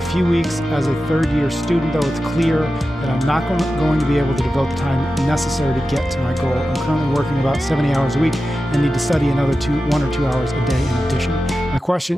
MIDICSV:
0, 0, Header, 1, 6, 480
1, 0, Start_track
1, 0, Tempo, 789474
1, 750, Time_signature, 4, 2, 24, 8
1, 7168, End_track
2, 0, Start_track
2, 0, Title_t, "Ambient pad"
2, 0, Program_c, 0, 92
2, 0, Note_on_c, 0, 70, 75
2, 0, Note_on_c, 0, 77, 68
2, 0, Note_on_c, 0, 84, 66
2, 0, Note_on_c, 0, 87, 76
2, 730, Note_off_c, 0, 70, 0
2, 731, Note_off_c, 0, 84, 0
2, 731, Note_off_c, 0, 87, 0
2, 732, Note_off_c, 0, 77, 0
2, 746, Note_on_c, 0, 81, 67
2, 747, Note_on_c, 0, 86, 74
2, 748, Note_on_c, 0, 57, 67
2, 748, Note_on_c, 0, 77, 67
2, 2649, Note_off_c, 0, 86, 0
2, 2650, Note_off_c, 0, 57, 0
2, 2665, Note_on_c, 0, 72, 68
2, 2668, Note_on_c, 0, 87, 82
2, 4565, Note_off_c, 0, 77, 0
2, 4569, Note_off_c, 0, 72, 0
2, 4570, Note_off_c, 0, 87, 0
2, 4585, Note_on_c, 0, 69, 74
2, 4585, Note_on_c, 0, 77, 64
2, 4588, Note_on_c, 0, 86, 80
2, 6484, Note_off_c, 0, 81, 0
2, 6489, Note_off_c, 0, 69, 0
2, 6489, Note_off_c, 0, 77, 0
2, 6490, Note_off_c, 0, 86, 0
2, 6507, Note_on_c, 0, 87, 87
2, 6508, Note_on_c, 0, 69, 79
2, 6509, Note_on_c, 0, 84, 70
2, 6510, Note_on_c, 0, 77, 72
2, 7168, Note_off_c, 0, 69, 0
2, 7168, Note_off_c, 0, 77, 0
2, 7168, Note_off_c, 0, 84, 0
2, 7168, Note_off_c, 0, 87, 0
2, 7168, End_track
3, 0, Start_track
3, 0, Title_t, "Clean electric guitar"
3, 0, Program_c, 1, 27
3, 0, Note_on_c, 1, 70, 89
3, 270, Note_on_c, 1, 63, 74
3, 283, Note_off_c, 1, 70, 0
3, 747, Note_off_c, 1, 63, 0
3, 750, Note_on_c, 1, 62, 72
3, 1225, Note_off_c, 1, 62, 0
3, 1232, Note_on_c, 1, 62, 72
3, 2189, Note_off_c, 1, 62, 0
3, 2192, Note_on_c, 1, 65, 69
3, 2678, Note_on_c, 1, 70, 88
3, 2685, Note_off_c, 1, 65, 0
3, 3145, Note_off_c, 1, 70, 0
3, 3152, Note_on_c, 1, 70, 80
3, 3630, Note_off_c, 1, 70, 0
3, 3633, Note_on_c, 1, 72, 88
3, 4111, Note_off_c, 1, 72, 0
3, 4114, Note_on_c, 1, 70, 80
3, 4580, Note_off_c, 1, 70, 0
3, 4583, Note_on_c, 1, 67, 83
3, 5312, Note_on_c, 1, 65, 75
3, 5328, Note_off_c, 1, 67, 0
3, 6247, Note_off_c, 1, 65, 0
3, 7000, Note_on_c, 1, 69, 83
3, 7168, Note_off_c, 1, 69, 0
3, 7168, End_track
4, 0, Start_track
4, 0, Title_t, "Clean electric guitar"
4, 0, Program_c, 2, 27
4, 0, Note_on_c, 2, 41, 72
4, 0, Note_on_c, 2, 51, 59
4, 0, Note_on_c, 2, 60, 52
4, 0, Note_on_c, 2, 65, 59
4, 31, Note_on_c, 2, 58, 52
4, 145, Note_off_c, 2, 60, 0
4, 152, Note_on_c, 2, 60, 49
4, 266, Note_off_c, 2, 51, 0
4, 273, Note_on_c, 2, 51, 62
4, 391, Note_off_c, 2, 65, 0
4, 393, Note_on_c, 2, 65, 58
4, 507, Note_off_c, 2, 58, 0
4, 510, Note_on_c, 2, 58, 54
4, 622, Note_off_c, 2, 60, 0
4, 629, Note_on_c, 2, 60, 53
4, 750, Note_off_c, 2, 65, 0
4, 750, Note_on_c, 2, 46, 80
4, 751, Note_off_c, 2, 41, 0
4, 753, Note_on_c, 2, 65, 66
4, 798, Note_off_c, 2, 60, 0
4, 800, Note_off_c, 2, 51, 0
4, 870, Note_on_c, 2, 62, 56
4, 987, Note_off_c, 2, 58, 0
4, 989, Note_on_c, 2, 57, 52
4, 1100, Note_off_c, 2, 62, 0
4, 1107, Note_on_c, 2, 62, 52
4, 1228, Note_on_c, 2, 53, 57
4, 1348, Note_off_c, 2, 65, 0
4, 1350, Note_on_c, 2, 65, 62
4, 1461, Note_off_c, 2, 57, 0
4, 1468, Note_on_c, 2, 57, 54
4, 1583, Note_off_c, 2, 62, 0
4, 1590, Note_on_c, 2, 62, 55
4, 1701, Note_off_c, 2, 46, 0
4, 1708, Note_on_c, 2, 46, 70
4, 1709, Note_off_c, 2, 65, 0
4, 1711, Note_on_c, 2, 65, 61
4, 1823, Note_off_c, 2, 62, 0
4, 1831, Note_on_c, 2, 62, 56
4, 1942, Note_off_c, 2, 57, 0
4, 1949, Note_on_c, 2, 57, 56
4, 2063, Note_off_c, 2, 62, 0
4, 2070, Note_on_c, 2, 62, 52
4, 2187, Note_off_c, 2, 53, 0
4, 2189, Note_on_c, 2, 53, 64
4, 2306, Note_off_c, 2, 65, 0
4, 2308, Note_on_c, 2, 65, 63
4, 2421, Note_off_c, 2, 57, 0
4, 2429, Note_on_c, 2, 57, 53
4, 2543, Note_off_c, 2, 62, 0
4, 2550, Note_on_c, 2, 62, 51
4, 2669, Note_off_c, 2, 46, 0
4, 2674, Note_on_c, 2, 41, 82
4, 2676, Note_off_c, 2, 65, 0
4, 2678, Note_on_c, 2, 65, 64
4, 2718, Note_off_c, 2, 57, 0
4, 2718, Note_off_c, 2, 62, 0
4, 2792, Note_on_c, 2, 60, 60
4, 2911, Note_on_c, 2, 58, 53
4, 3021, Note_off_c, 2, 60, 0
4, 3029, Note_on_c, 2, 60, 56
4, 3146, Note_off_c, 2, 53, 0
4, 3149, Note_on_c, 2, 51, 61
4, 3270, Note_off_c, 2, 65, 0
4, 3272, Note_on_c, 2, 65, 60
4, 3389, Note_off_c, 2, 58, 0
4, 3391, Note_on_c, 2, 58, 59
4, 3501, Note_off_c, 2, 60, 0
4, 3508, Note_on_c, 2, 60, 56
4, 3625, Note_off_c, 2, 41, 0
4, 3630, Note_on_c, 2, 41, 73
4, 3633, Note_off_c, 2, 65, 0
4, 3636, Note_on_c, 2, 65, 53
4, 3743, Note_off_c, 2, 60, 0
4, 3751, Note_on_c, 2, 60, 51
4, 3869, Note_off_c, 2, 58, 0
4, 3871, Note_on_c, 2, 58, 57
4, 3981, Note_off_c, 2, 60, 0
4, 3988, Note_on_c, 2, 60, 52
4, 4105, Note_off_c, 2, 51, 0
4, 4112, Note_on_c, 2, 51, 65
4, 4230, Note_off_c, 2, 65, 0
4, 4233, Note_on_c, 2, 65, 60
4, 4349, Note_off_c, 2, 58, 0
4, 4352, Note_on_c, 2, 58, 55
4, 4463, Note_off_c, 2, 60, 0
4, 4470, Note_on_c, 2, 60, 50
4, 4589, Note_off_c, 2, 65, 0
4, 4589, Note_on_c, 2, 46, 79
4, 4591, Note_off_c, 2, 41, 0
4, 4592, Note_on_c, 2, 65, 66
4, 4638, Note_off_c, 2, 60, 0
4, 4639, Note_off_c, 2, 51, 0
4, 4712, Note_on_c, 2, 62, 56
4, 4827, Note_off_c, 2, 58, 0
4, 4829, Note_on_c, 2, 57, 54
4, 4944, Note_off_c, 2, 62, 0
4, 4951, Note_on_c, 2, 62, 58
4, 5071, Note_on_c, 2, 53, 65
4, 5189, Note_off_c, 2, 65, 0
4, 5191, Note_on_c, 2, 65, 61
4, 5308, Note_off_c, 2, 57, 0
4, 5311, Note_on_c, 2, 57, 52
4, 5424, Note_off_c, 2, 62, 0
4, 5431, Note_on_c, 2, 62, 51
4, 5544, Note_off_c, 2, 46, 0
4, 5551, Note_on_c, 2, 46, 71
4, 5553, Note_off_c, 2, 65, 0
4, 5555, Note_on_c, 2, 65, 60
4, 5662, Note_off_c, 2, 62, 0
4, 5669, Note_on_c, 2, 62, 54
4, 5787, Note_off_c, 2, 57, 0
4, 5789, Note_on_c, 2, 57, 54
4, 5904, Note_off_c, 2, 62, 0
4, 5911, Note_on_c, 2, 62, 50
4, 6027, Note_off_c, 2, 53, 0
4, 6030, Note_on_c, 2, 53, 60
4, 6145, Note_off_c, 2, 65, 0
4, 6147, Note_on_c, 2, 65, 64
4, 6262, Note_off_c, 2, 57, 0
4, 6264, Note_on_c, 2, 57, 55
4, 6379, Note_off_c, 2, 62, 0
4, 6386, Note_on_c, 2, 62, 49
4, 6505, Note_on_c, 2, 41, 81
4, 6556, Note_off_c, 2, 62, 0
4, 6559, Note_off_c, 2, 46, 0
4, 6626, Note_off_c, 2, 57, 0
4, 6628, Note_on_c, 2, 57, 63
4, 6746, Note_on_c, 2, 60, 61
4, 6860, Note_off_c, 2, 57, 0
4, 6867, Note_on_c, 2, 57, 59
4, 6984, Note_off_c, 2, 65, 0
4, 6986, Note_on_c, 2, 65, 68
4, 7096, Note_off_c, 2, 57, 0
4, 7103, Note_on_c, 2, 57, 62
4, 7168, Note_off_c, 2, 41, 0
4, 7168, Note_off_c, 2, 53, 0
4, 7168, Note_off_c, 2, 57, 0
4, 7168, Note_off_c, 2, 60, 0
4, 7168, Note_off_c, 2, 65, 0
4, 7168, End_track
5, 0, Start_track
5, 0, Title_t, "Analog synth bass"
5, 0, Program_c, 3, 38
5, 0, Note_on_c, 3, 29, 101
5, 247, Note_off_c, 3, 29, 0
5, 271, Note_on_c, 3, 33, 89
5, 499, Note_off_c, 3, 33, 0
5, 509, Note_on_c, 3, 33, 77
5, 738, Note_off_c, 3, 33, 0
5, 749, Note_on_c, 3, 34, 94
5, 1685, Note_off_c, 3, 34, 0
5, 1708, Note_on_c, 3, 34, 98
5, 2645, Note_off_c, 3, 34, 0
5, 2669, Note_on_c, 3, 29, 98
5, 3605, Note_off_c, 3, 29, 0
5, 3629, Note_on_c, 3, 29, 98
5, 4086, Note_off_c, 3, 29, 0
5, 4108, Note_on_c, 3, 33, 92
5, 4337, Note_off_c, 3, 33, 0
5, 4345, Note_on_c, 3, 33, 83
5, 4576, Note_off_c, 3, 33, 0
5, 4592, Note_on_c, 3, 34, 96
5, 5527, Note_off_c, 3, 34, 0
5, 5552, Note_on_c, 3, 34, 103
5, 6487, Note_off_c, 3, 34, 0
5, 6509, Note_on_c, 3, 29, 105
5, 7168, Note_off_c, 3, 29, 0
5, 7168, End_track
6, 0, Start_track
6, 0, Title_t, "Drums"
6, 32, Note_on_c, 9, 42, 53
6, 92, Note_off_c, 9, 42, 0
6, 269, Note_on_c, 9, 38, 90
6, 269, Note_on_c, 9, 42, 58
6, 330, Note_off_c, 9, 38, 0
6, 330, Note_off_c, 9, 42, 0
6, 515, Note_on_c, 9, 42, 41
6, 576, Note_off_c, 9, 42, 0
6, 749, Note_on_c, 9, 36, 97
6, 750, Note_on_c, 9, 42, 69
6, 810, Note_off_c, 9, 36, 0
6, 811, Note_off_c, 9, 42, 0
6, 992, Note_on_c, 9, 42, 53
6, 1053, Note_off_c, 9, 42, 0
6, 1226, Note_on_c, 9, 42, 62
6, 1228, Note_on_c, 9, 38, 98
6, 1287, Note_off_c, 9, 42, 0
6, 1289, Note_off_c, 9, 38, 0
6, 1473, Note_on_c, 9, 42, 44
6, 1534, Note_off_c, 9, 42, 0
6, 1708, Note_on_c, 9, 36, 84
6, 1708, Note_on_c, 9, 42, 72
6, 1769, Note_off_c, 9, 36, 0
6, 1769, Note_off_c, 9, 42, 0
6, 1953, Note_on_c, 9, 42, 51
6, 2013, Note_off_c, 9, 42, 0
6, 2185, Note_on_c, 9, 38, 92
6, 2185, Note_on_c, 9, 42, 59
6, 2246, Note_off_c, 9, 38, 0
6, 2246, Note_off_c, 9, 42, 0
6, 2433, Note_on_c, 9, 42, 41
6, 2494, Note_off_c, 9, 42, 0
6, 2665, Note_on_c, 9, 42, 71
6, 2668, Note_on_c, 9, 36, 97
6, 2726, Note_off_c, 9, 42, 0
6, 2729, Note_off_c, 9, 36, 0
6, 2909, Note_on_c, 9, 42, 51
6, 2969, Note_off_c, 9, 42, 0
6, 3144, Note_on_c, 9, 42, 61
6, 3145, Note_on_c, 9, 38, 100
6, 3204, Note_off_c, 9, 42, 0
6, 3206, Note_off_c, 9, 38, 0
6, 3391, Note_on_c, 9, 42, 45
6, 3451, Note_off_c, 9, 42, 0
6, 3626, Note_on_c, 9, 42, 73
6, 3629, Note_on_c, 9, 36, 83
6, 3687, Note_off_c, 9, 42, 0
6, 3689, Note_off_c, 9, 36, 0
6, 3871, Note_on_c, 9, 42, 55
6, 3932, Note_off_c, 9, 42, 0
6, 4107, Note_on_c, 9, 38, 96
6, 4107, Note_on_c, 9, 42, 58
6, 4167, Note_off_c, 9, 42, 0
6, 4168, Note_off_c, 9, 38, 0
6, 4351, Note_on_c, 9, 42, 43
6, 4412, Note_off_c, 9, 42, 0
6, 4590, Note_on_c, 9, 36, 98
6, 4590, Note_on_c, 9, 42, 70
6, 4651, Note_off_c, 9, 36, 0
6, 4651, Note_off_c, 9, 42, 0
6, 4831, Note_on_c, 9, 42, 51
6, 4892, Note_off_c, 9, 42, 0
6, 5065, Note_on_c, 9, 42, 63
6, 5066, Note_on_c, 9, 38, 95
6, 5125, Note_off_c, 9, 42, 0
6, 5127, Note_off_c, 9, 38, 0
6, 5313, Note_on_c, 9, 42, 46
6, 5374, Note_off_c, 9, 42, 0
6, 5549, Note_on_c, 9, 42, 78
6, 5551, Note_on_c, 9, 36, 79
6, 5610, Note_off_c, 9, 42, 0
6, 5612, Note_off_c, 9, 36, 0
6, 5790, Note_on_c, 9, 36, 85
6, 5794, Note_on_c, 9, 42, 51
6, 5851, Note_off_c, 9, 36, 0
6, 5855, Note_off_c, 9, 42, 0
6, 6029, Note_on_c, 9, 38, 94
6, 6029, Note_on_c, 9, 42, 61
6, 6090, Note_off_c, 9, 38, 0
6, 6090, Note_off_c, 9, 42, 0
6, 6276, Note_on_c, 9, 42, 42
6, 6337, Note_off_c, 9, 42, 0
6, 6507, Note_on_c, 9, 42, 73
6, 6507, Note_on_c, 9, 49, 90
6, 6510, Note_on_c, 9, 36, 107
6, 6568, Note_off_c, 9, 42, 0
6, 6568, Note_off_c, 9, 49, 0
6, 6571, Note_off_c, 9, 36, 0
6, 6751, Note_on_c, 9, 42, 56
6, 6812, Note_off_c, 9, 42, 0
6, 6985, Note_on_c, 9, 42, 70
6, 6987, Note_on_c, 9, 38, 112
6, 6989, Note_on_c, 9, 54, 61
6, 7046, Note_off_c, 9, 42, 0
6, 7048, Note_off_c, 9, 38, 0
6, 7050, Note_off_c, 9, 54, 0
6, 7168, End_track
0, 0, End_of_file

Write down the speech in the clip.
few weeks as a third year student, though, it's clear that I'm not going to be able to devote the time necessary to get to my goal. I'm currently working about 70 hours a week and need to study another two, one or two hours a day in addition. My question